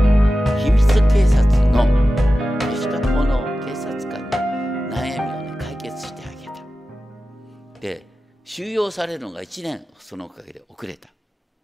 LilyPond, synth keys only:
\new Staff \with { instrumentName = "Synth keys" } { \time 4/4 \key ees \major \tempo 4 = 70 << { r2 r8 <ces'' aes''>16 <aes' f''>8 <g' ees''>8 r16 | r1 | r1 | } \\ { <aes, aes ces'' ees''>4~ <aes, aes ces'' ees''>16 r8. <ces aes ces'' d''>4. <ees c' g' f''>8~ | <ees c' g' f''>4~ <ees c' g' f''>16 r8. <ees c' g' ees''>4. <ees c' g' ees''>8 | <bes, aes c' g' ees''>4.~ <bes, aes c' g' ees''>16 r16 <bes, aes c' g' ees''>4. <bes, aes c' g' ees''>8 | } >> }